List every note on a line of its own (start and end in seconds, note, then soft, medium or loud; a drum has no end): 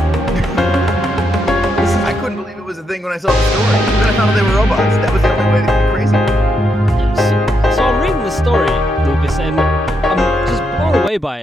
0.00 0.17 D#2 loud
0.00 0.56 D#3 medium
0.00 0.56 C#4 medium
0.00 0.56 G4 medium
0.00 riser medium
0.14 0.27 A#3 medium
0.14 cajon slap loud
0.28 0.47 D#1 loud
0.28 0.42 A#3 medium
0.28 cajon bass loud
0.28 cajon slap loud
0.44 cajon slap loud
0.57 0.97 F2 loud
0.57 2.06 C#3 medium
0.57 1.30 C#4 medium
0.57 1.30 F4 medium
0.57 2.06 F4 medium
0.57 2.06 C5 medium
0.57 1.31 C5 loud
0.57 cajon slap loud
0.74 0.87 C#4 medium
0.74 cajon slap loud
0.88 1.02 G#3 loud
0.88 cajon bass loud
0.88 cajon slap loud
1.04 1.17 C4 medium
1.04 cajon slap loud
1.18 1.37 F2 loud
1.18 1.32 G#3 medium
1.18 cajon slap loud
1.34 1.47 G#3 medium
1.34 cajon slap loud
1.47 1.67 F1 loud
1.47 1.65 C#4 medium
1.47 1.65 F4 medium
1.47 1.65 C#5 loud
1.47 cajon slap loud
1.64 1.77 C#4 medium
1.64 cajon slap loud
1.78 1.97 F2 loud
1.78 2.08 C#4 medium
1.78 2.08 F4 medium
1.78 1.92 F4 medium
1.78 2.08 G4 medium
1.94 2.07 G#3 medium
1.94 cajon slap soft
2.08 cajon bass loud
2.08 cajon slap medium
3.28 3.48 G#1 loud
3.28 7.74 C3 medium
3.28 7.74 G#3 medium
3.28 3.53 D#4 medium
3.28 3.53 G4 medium
3.28 3.53 G#4 medium
3.28 3.53 C5 loud
3.28 5.65 G5 medium
3.28 cajon bass loud
3.28 downlifter medium
3.44 cajon slap soft
3.58 3.77 G#2 loud
3.74 4.32 D#4 medium
3.74 4.32 G4 medium
3.74 4.32 G#4 medium
3.74 4.32 D#5 medium
3.74 cajon slap soft
3.88 4.07 G#1 medium
3.88 cajon bass loud
3.88 cajon slap loud
4.18 4.28 G#2 loud
4.34 4.43 G#2 loud
4.34 cajon slap soft
4.48 4.68 G#1 loud
4.48 cajon bass loud
4.64 cajon slap soft
4.78 4.97 G#2 loud
4.78 5.03 D#4 medium
4.78 5.03 G4 medium
4.78 5.03 G#4 medium
4.78 5.03 A#4 loud
4.94 cajon slap soft
5.08 5.27 G#1 loud
5.08 cajon bass loud
5.08 cajon slap loud
5.24 5.32 D#4 medium
5.24 5.32 G4 medium
5.24 5.32 G#4 medium
5.24 5.32 C5 loud
5.38 5.57 G#2 loud
5.38 5.55 D#4 medium
5.38 5.55 G4 medium
5.38 5.55 G#4 medium
5.38 5.56 C5 medium
5.38 cajon slap soft
5.54 cajon slap soft
5.68 5.87 G#1 loud
5.68 5.93 D#4 medium
5.68 7.76 F4 medium
5.68 5.93 G4 medium
5.68 5.93 G#4 medium
5.68 5.93 C5 loud
5.68 cajon bass loud
5.84 cajon slap soft
5.98 6.17 G#2 loud
5.98 cajon slap soft
6.14 6.72 D#4 medium
6.14 6.72 G4 medium
6.14 6.72 G#4 medium
6.14 6.72 C5 medium
6.14 cajon slap soft
6.28 6.47 G#1 loud
6.28 cajon bass loud
6.28 cajon slap loud
6.44 cajon slap soft
6.58 6.68 G#2 loud
6.58 cajon slap soft
6.74 6.90 G#2 loud
6.74 cajon slap soft
6.88 7.08 G#1 loud
6.88 cajon bass loud
7.04 cajon slap soft
7.18 7.37 G#2 loud
7.18 7.43 D#4 medium
7.18 7.43 G4 medium
7.18 7.43 G#4 medium
7.18 7.43 C5 loud
7.18 cajon slap soft
7.34 cajon slap soft
7.48 7.67 G#1 loud
7.48 cajon bass loud
7.48 cajon slap loud
7.64 7.72 D#4 medium
7.64 7.72 G4 medium
7.64 7.72 G#4 medium
7.64 7.72 C5 loud
7.64 cajon slap soft
7.78 8.17 D#1 loud
7.78 10.15 D#3 medium
7.78 10.15 C#4 medium
7.78 8.38 D#4 medium
7.78 8.38 G4 medium
7.78 10.15 G4 medium
7.78 8.38 A#4 medium
7.78 8.38 C#5 loud
7.78 cajon slap soft
7.94 cajon slap soft
8.08 cajon bass loud
8.24 cajon slap soft
8.38 8.57 D#2 loud
8.38 cajon slap soft
8.53 9.12 D#4 medium
8.53 9.12 G4 medium
8.53 9.12 A#4 medium
8.53 9.12 C#5 medium
8.53 cajon slap soft
8.68 8.87 D#1 loud
8.68 cajon bass loud
8.68 cajon slap loud
8.84 cajon slap soft
8.98 9.08 D#2 loud
8.98 cajon slap soft
9.14 9.23 D#2 loud
9.14 cajon slap soft
9.28 9.48 D#1 loud
9.28 cajon bass loud
9.44 cajon slap soft
9.58 9.77 D#2 loud
9.58 9.83 D#4 medium
9.58 9.83 G4 medium
9.58 9.83 A#4 medium
9.58 9.83 C#5 medium
9.74 cajon slap soft
9.88 10.07 D#1 loud
9.88 cajon bass loud
9.88 cajon slap loud
10.03 10.11 D#4 medium
10.03 10.11 G4 medium
10.03 10.12 A#4 medium
10.03 10.12 C#5 loud
10.03 cajon slap soft
10.17 10.57 F1 loud
10.17 11.08 C#3 medium
10.17 10.78 C#4 medium
10.17 10.78 F4 medium
10.17 11.08 F4 medium
10.17 10.78 G#4 medium
10.17 10.78 C5 loud
10.17 11.08 C5 medium
10.17 cajon slap soft
10.34 cajon slap soft
10.48 cajon bass loud
10.64 cajon slap soft
10.78 10.97 F2 loud
10.78 cajon slap soft
10.93 11.08 C#4 medium
10.93 11.08 F4 medium
10.93 11.08 G#4 medium
10.93 11.08 C5 medium
10.93 cajon slap soft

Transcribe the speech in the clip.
this is I couldn't believe it was a thing when I saw the story, and then I found out they were robots. That was the only way they could be crazier. Uh, so, so I'm reading the story, Lucas, and I, I'm just blown away by